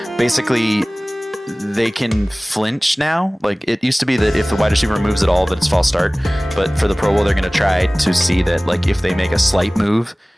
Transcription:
Already playing: grand piano F3 G#3 C4 D#4 G4 A#4
0.05 alto saxophone F4, shaker
0.19 shaker
0.30 alto saxophone D#4, shaker
0.45 shaker
0.56 shaker
0.70 shaker
0.82 alto saxophone G4, cross-stick, shaker
0.97 shaker
1.08 shaker
1.22 shaker
1.34 cross-stick, shaker
1.48 shaker
1.60 shaker
1.74 shaker
1.86 cross-stick, shaker
2.00 shaker
2.11 kick, snare
4.18 log drum bass D2, grand piano D3 C4 F4 G4 E5, kick, crash, shaker
4.33 shaker
4.44 shaker
4.58 log drum bass D2, shaker
4.70 kick, shaker
4.84 shaker
4.95 log drum bass C2, grand piano D3 C4 F4 G4 A4, cross-stick, shaker
5.10 shaker
5.22 log drum bass D2, kick, shaker
5.36 shaker
5.47 cross-stick, shaker
5.62 log drum bass D2, shaker
5.74 log drum bass C2, kick, shaker
5.88 shaker
5.99 log drum bass D2, cross-stick, shaker
6.14 log drum bass C2, shaker
6.25 log drum bass D2, grand piano D3 C4 F4 G4 E5, kick, shaker
6.40 shaker
6.51 snare, shaker
6.65 log drum bass D2, shaker
6.77 kick, shaker
6.91 shaker
7.02 log drum bass D2, grand piano D3 C4 F4 G4 E5, shaker
7.17 shaker
7.29 kick, shaker
7.43 cross-stick, shaker
7.54 log drum bass D2, grand piano D3 C4 F4 G4 B4, cross-stick, shaker
7.69 shaker
7.80 grand piano D#5, kick, shaker
7.95 log drum bass D2, shaker
8.06 log drum bass F2, grand piano F3 C4 G4 G#4 A#4 D#5, cross-stick, shaker
8.20 snare, shaker
8.32 log drum bass F2, kick, shaker
8.47 shaker
8.58 shaker
8.72 log drum bass F2, shaker
8.84 kick, shaker
8.98 shaker
9.09 log drum bass D#2, grand piano F3 C4 G4 G#4 A#4 D#5, cross-stick, shaker
9.24 shaker
9.36 log drum bass F2, kick, shaker
9.50 shaker
9.61 cross-stick, shaker
9.76 log drum bass F2, shaker

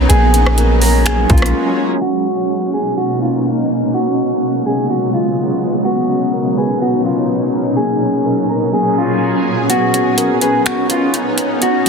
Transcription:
Already playing: ambient pad F#3
0.09 808-style bass A#1, ambient pad G#3 C#4, synth keys A#3, clean electric guitar G#4, closed hi-hat
0.34 synth keys C#4, closed hi-hat
0.46 cross-stick
0.58 synth keys A#4, closed hi-hat
0.82 clean electric guitar A#4, synth keys A#5, open hi-hat
1.05 synth keys A#3, clean electric guitar G#4, finger snap, closed hi-hat
1.30 808-style bass A#1, synth keys C#4, clean electric guitar F4, kick, closed hi-hat
1.38 closed hi-hat
1.42 cross-stick, closed hi-hat
1.78 synth keys C#4
2.01 ambient pad B2 A#3 C#4 D#4, clean electric guitar F#4
2.74 clean electric guitar G#4
2.97 clean electric guitar F#4
3.22 clean electric guitar F4
3.94 ambient pad C#3 F#3 G#3 B3, clean electric guitar F#4
4.66 clean electric guitar G#4
4.90 clean electric guitar F#4
5.14 clean electric guitar F4
5.85 ambient pad B2 F#3 C#4 D#4, synth keys B3, clean electric guitar F#4
6.09 synth keys C#4
6.34 synth keys A#4
6.58 clean electric guitar G#4, synth keys B4
6.81 synth keys B3, clean electric guitar F#4
7.05 synth keys C#4, clean electric guitar F4
7.54 synth keys C#4
7.76 ambient pad A#2 G#4, synth keys A#3, clean electric guitar G#4
8.02 synth keys C#4
8.26 synth keys A#4
8.49 clean electric guitar A#4, synth keys A#5
8.73 synth keys A#3, clean electric guitar G#4
8.98 synth keys C#4, clean electric guitar F4
9.45 synth keys C#4
9.70 ambient pad B3 C#4 D#4, synth keys B3, clean electric guitar F#4, closed hi-hat
9.94 synth keys C#4, closed hi-hat
10.18 synth keys A#4, closed hi-hat
10.41 clean electric guitar G#4, synth keys B4, closed hi-hat
10.66 synth keys B3, clean electric guitar F#4, finger snap, closed hi-hat
10.89 synth keys C#4, clean electric guitar F4, closed hi-hat
11.14 closed hi-hat
11.38 synth keys C#4, closed hi-hat
11.62 synth keys C#4, clean electric guitar F#4, closed hi-hat
11.86 synth keys F#3

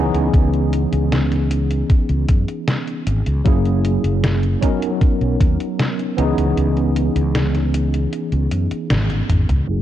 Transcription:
Already playing: tine electric piano E3 B3 C#4 D#4 G#4
0.14 fretless electric bass C#2, closed hi-hat
0.34 fretless electric bass C#2, kick, closed hi-hat
0.54 closed hi-hat
0.73 closed hi-hat
0.92 fretless electric bass C#2, closed hi-hat
1.12 snare, closed hi-hat
1.32 snare, closed hi-hat
1.51 closed hi-hat
1.71 closed hi-hat
1.90 kick, closed hi-hat
2.09 fretless electric bass C#2, closed hi-hat
2.28 fretless electric bass F#2, kick, closed hi-hat
2.48 closed hi-hat
2.68 snare, closed hi-hat
2.87 closed hi-hat
3.07 fretless electric bass G#1, closed hi-hat
3.26 fretless electric bass C#2, closed hi-hat
3.44 fretless electric bass F#1, tine electric piano F#3 A#3 C#4 E4 G#4, kick, closed hi-hat
3.66 closed hi-hat
3.85 closed hi-hat
4.04 fretless electric bass F#1, closed hi-hat
4.24 snare, closed hi-hat
4.43 closed hi-hat
4.61 tine electric piano F#3 B3 C#4 D#4 A#4, kick, closed hi-hat
4.82 closed hi-hat
5.01 muted fretless electric bass stroke, kick, closed hi-hat
5.21 fretless electric bass B1, closed hi-hat
5.40 fretless electric bass D#2, kick, closed hi-hat
5.60 closed hi-hat
5.79 snare, closed hi-hat
5.99 closed hi-hat
6.17 fretless electric bass C#2, tine electric piano E3 B3 C#4 D#4 G#4, closed hi-hat
6.38 fretless electric bass C#2, closed hi-hat
6.57 fretless electric bass C#2, closed hi-hat
6.77 closed hi-hat
6.96 closed hi-hat
7.16 fretless electric bass C#2, closed hi-hat
7.35 snare, closed hi-hat
7.55 snare, closed hi-hat
7.74 closed hi-hat
7.94 closed hi-hat
8.13 closed hi-hat
8.32 fretless electric bass C#2, closed hi-hat
8.51 fretless electric bass F#2, closed hi-hat
8.71 muted fretless electric bass stroke, closed hi-hat
8.90 fretless electric bass G#1, snare, closed hi-hat
9.10 closed hi-hat, high tom
9.29 fretless electric bass G#1, closed hi-hat, mid tom
9.49 fretless electric bass C#2, closed hi-hat, mid tom
9.67 fretless electric bass F#1, tine electric piano F#3 A#3 C#4 E4 G#4, closed hi-hat

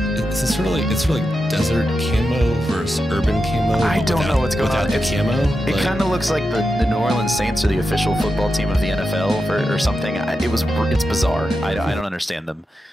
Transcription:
Already playing: analog synth bass G#1, clean electric guitar D#3 G#3 C4 F#4, ambient pad D#3 G#3 C4 F#4, electric slide guitar C5
0.21 analog synth bass G#1, clean electric guitar C4
0.49 clean electric guitar G#3, electric slide guitar G#4, snare, ride, tambourine
0.76 analog synth bass C#2, electric slide guitar C#5
1.03 analog synth bass D#2, clean electric guitar D#3 F#4, ambient pad A#3 C#4, kick, ride
1.32 clean electric guitar C#4, electric slide guitar D#5
1.59 analog synth bass D#2, clean electric guitar A#3, electric slide guitar C5, snare, ride, tambourine
1.87 clean electric guitar F#4, electric slide guitar A#4
2.14 clean electric guitar A#3, electric slide guitar A#4, kick, ride
2.41 analog synth bass D#2, clean electric guitar C#4, kick
2.69 clean electric guitar A#3, snare, ride, tambourine
2.77 electric slide guitar G#4
2.95 analog synth bass D#2, clean electric guitar C#4, electric slide guitar C#5
3.24 analog synth bass F1, clean electric guitar D#3 F4, ambient pad G#3 C4 F4, electric slide guitar F5, kick, ride
3.52 clean electric guitar C4
3.78 analog synth bass F1, clean electric guitar G#3, snare, ride, tambourine
4.04 clean electric guitar F4, electric slide guitar D#5
4.34 clean electric guitar G#3, electric slide guitar C5, kick, ride
4.61 analog synth bass F1, clean electric guitar C4
4.89 clean electric guitar G#3, electric slide guitar D#5, snare, ride, tambourine
5.16 analog synth bass G#1, clean electric guitar C4
5.33 electric slide guitar C5
5.43 analog synth bass A#1, ambient pad C#3 A#3, clean electric guitar G#3 F4, electric slide guitar C#5, kick, ride
5.72 clean electric guitar C#4
5.99 analog synth bass A#1, clean electric guitar G#3, snare, ride, tambourine
6.27 clean electric guitar F4, electric slide guitar D#5
6.55 clean electric guitar G#3, electric slide guitar F5, ride
6.82 analog synth bass A#1, clean electric guitar C#4, kick
7.10 clean electric guitar G#3, electric slide guitar G#5, snare, ride, tambourine
7.37 analog synth bass F#1, clean electric guitar C#4
7.64 analog synth bass G#1, ambient pad D#3 G#3 C4 F#4, clean electric guitar D#3 F#4, kick, ride
7.93 clean electric guitar C4, electric slide guitar F#5
8.19 analog synth bass G#1, clean electric guitar G#3, electric slide guitar D#5, snare, ride, tambourine
8.48 clean electric guitar F#4
8.75 clean electric guitar G#3, electric slide guitar D#5, kick, ride
9.02 analog synth bass G#1, clean electric guitar C4, electric slide guitar D#5
9.30 clean electric guitar G#3, snare, ride, tambourine
9.57 analog synth bass C#2, clean electric guitar C4, electric slide guitar C#5
9.84 analog synth bass D#2, ambient pad A#3 C#4, clean electric guitar A#3 F#4, electric slide guitar D#5, kick, ride
10.13 clean electric guitar C#4
10.39 analog synth bass D#2, clean electric guitar A#3, snare, ride, tambourine
10.68 clean electric guitar F#4, electric slide guitar C5
10.95 clean electric guitar A#3, electric slide guitar A#4, kick, ride
11.22 analog synth bass D#2, clean electric guitar C#4, kick
11.50 clean electric guitar A#3, snare, ride, tambourine
11.77 analog synth bass D#2, clean electric guitar C#4

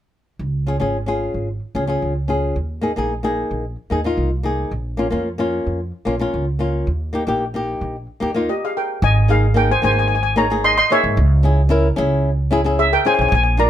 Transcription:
0.39 upright bass C#2
0.67 nylon-string guitar C#4 F4 G#4
0.80 upright bass G#1, nylon-string guitar C#4 F4 G#4
1.06 nylon-string guitar C#4 F4 G#4
1.34 upright bass G#1
1.75 upright bass C#2, nylon-string guitar C#4 F4 G#4
1.87 nylon-string guitar C#4 F4 G#4
2.02 upright bass C#2
2.28 nylon-string guitar C#4 F4 G#4
2.56 upright bass D#2
2.81 nylon-string guitar A#3 D#4 G#4
2.96 upright bass A#1, nylon-string guitar A#3 D#4 G#4
3.23 nylon-string guitar A#3 D#4 G#4
3.51 upright bass A#1
3.90 upright bass D#2, nylon-string guitar A#3 D#4 G#4
4.04 nylon-string guitar A#3 D#4 F4
4.17 upright bass C2
4.43 nylon-string guitar A#3 D#4 G#4
4.71 upright bass A#1
4.97 nylon-string guitar A#3 C#4 F4
5.10 upright bass F2, nylon-string guitar A#3 C#4 F4
5.38 nylon-string guitar A#3 C#4 F4
5.66 upright bass F2
6.05 upright bass A#1, nylon-string guitar A#3 C#4 F4
6.19 nylon-string guitar A#3 C#4 F4
6.34 upright bass C#2
6.59 nylon-string guitar A#3 C#4 F4
6.87 upright bass D#2
7.13 nylon-string guitar A#3 D#4 G4
7.27 upright bass A#1, nylon-string guitar A#3 D#4 G4
7.54 nylon-string guitar A#3 D#4 G4
7.81 upright bass A#1
8.20 upright bass D#2, nylon-string guitar A#3 D#4 G4
8.34 nylon-string guitar A#3 D#4 F4
8.49 steel pan G4 D#5
8.65 steel pan G#4 F5
8.77 steel pan A#4 G5
9.02 upright bass G#1, steel pan D#5 G#5
9.28 nylon-string guitar A#3 D#4 G#4, steel pan G#4 F5
9.54 nylon-string guitar A#3 D#4 G#4, steel pan A#4 G5
9.71 steel pan C5 G#5
9.82 upright bass G#1, nylon-string guitar A#3 D#4 G#4, steel pan C5 G#5
9.92 steel pan G#5
9.99 steel pan G#5
10.08 steel pan G#5
10.15 steel pan G#5
10.23 steel pan G#5
10.36 nylon-string guitar A#3 D#4 G#4, steel pan C#5 A#5
10.50 nylon-string guitar A#3 D#4 G#4
10.64 steel pan D#5 C6
10.78 steel pan D#5 C6
10.90 nylon-string guitar A#3 D#4 G#4, steel pan C#5 E5
11.04 upright bass G#2
11.17 upright bass C#2
11.43 nylon-string guitar C#4 E4 G#4
11.69 nylon-string guitar C#4 E4 A#4
11.96 upright bass C#2, nylon-string guitar C#4 E4 G#4
12.51 nylon-string guitar C#4 E4 G#4
12.64 nylon-string guitar C#4 E4 G#4
12.79 steel pan G#4 E5
12.93 steel pan A#4 G5
13.05 nylon-string guitar C#4 E4 G#4, steel pan C5 G#5
13.14 steel pan G#5
13.19 upright bass B1, steel pan G#5
13.29 upright bass A#1, steel pan G#5
13.35 steel pan G#5
13.44 steel pan G#5
13.57 nylon-string guitar D4 F4 A#4, steel pan D5 A#5

